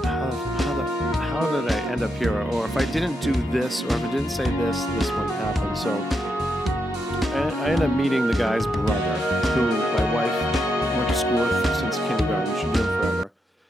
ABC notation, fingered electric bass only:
X:1
M:4/4
L:1/16
Q:1/4=108
K:Ebm
V:1 name="Fingered electric bass" clef=bass
E,,3 B,,, z D,, z E,, B,,,2 z4 D,,2 | E,,3 D,, z B,,, z E,, E,,2 z2 E, z E,, F,,, | G,,,3 F,,, z G,,, z A,,, F,,,2 z4 F,,,2 | G,,,3 G,,, z F,,, z G,,, G,,,2 z2 G,, z A,,, D,, |
E,,3 G,, E,,2 z2 E,2 z E,, z2 D,,2 | E,,3 G,, E,,2 z2 E,2 z E,, G,,2 F,,2 |]